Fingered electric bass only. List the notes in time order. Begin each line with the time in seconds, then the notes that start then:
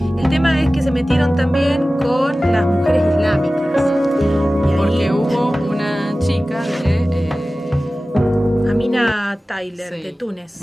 Already playing: F#1
0.24 D2
1.11 F2
2.44 F#2
2.88 F2
4.20 D#2
4.64 F2
6.21 F#2
6.86 F2
8.17 G#1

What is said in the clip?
El tema es que se metieron también con las mujeres islámicas. Y ahí- Porque hubo una chica de... eh, Amina Tyler, Sí, de Túnez.